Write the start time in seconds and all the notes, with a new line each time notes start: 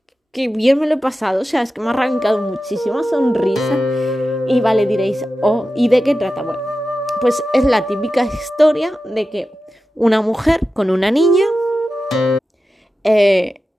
1.84 D5
2.76 A#4
3.56 C3
3.60 C5
5.36 C#5
5.55 D5
11.18 G4
11.40 A#4
11.89 D5
12.11 C3 C5